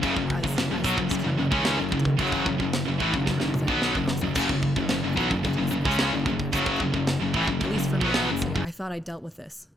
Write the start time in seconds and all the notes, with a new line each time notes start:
0.03 F#1 F#2 C#3, kick, crash
0.16 F#1 F#2 C#3, kick
0.30 kick
0.44 F#1 F#2 C#3, kick
0.57 F#1 F#2 C#3, snare, crash
0.71 F#1 F#2 C#3
0.84 B1 B2 F#3, kick
0.98 F#1 F#2 C#3, kick
1.11 F#1 F#2 C#3, kick, crash
1.24 F#1 F#2 C#3
1.38 F#1 F#2 C#3
1.51 C#2 C#3 G#3 C#4, kick
1.65 snare, crash
1.79 F#1 F#2 C#3
1.92 F#1 F#2 C#3, kick
2.05 kick
2.19 F#1 F#2 C#3 F#3, kick, crash
2.32 kick
2.46 F#1 F#2 C#3, kick
2.60 F#1 F#2 C#3, kick
2.73 snare, crash
2.88 F#1 F#2 C#3
3.00 A1 A2 E3, kick
3.14 F#1 F#2 C#3, kick
3.27 F#1 F#2 C#3, kick, snare
3.40 F#1 F#2 C#3, snare
3.54 mid tom
3.68 B1 B2 F#3 B3, kick
3.82 snare
3.95 F#1 F#2 C#3, kick
4.08 snare
4.21 F#1 F#2 C#3, floor tom
4.35 F#1 F#2 C#3, kick, crash
4.49 F#1 F#2 C#3, kick
4.63 kick
4.76 F#1 F#2 C#3, kick
4.89 F#1 F#2 C#3, snare, crash
5.04 F#1 F#2 C#3
5.16 B1 B2 F#3, kick
5.31 F#1 F#2 C#3, kick
5.44 F#1 F#2 C#3, kick, crash
5.58 F#1 F#2 C#3
5.71 F#1 F#2 C#3
5.85 C#2 C#3 G#3 C#4, kick
5.99 snare, crash
6.11 F#1 F#2 C#3
6.26 F#1 F#2 C#3, kick
6.40 kick
6.53 F#1 F#2 C#3 F#3, kick, crash
6.66 kick
6.80 F#1 F#2 C#3, kick
6.94 F#1 F#2 C#3, kick
7.07 snare, crash
7.20 F#1 F#2 C#3
7.34 A1 A2 E3, kick
7.48 F#1 F#2 C#3, kick
7.60 F#1 F#2 C#3, kick, crash
7.74 F#1 F#2 C#3
8.00 B1 B2, kick
8.05 B2 F#3 B3
8.14 snare, crash
8.29 F#1 F#2 C#3
8.42 kick
8.56 F#1 F#2 C#3, kick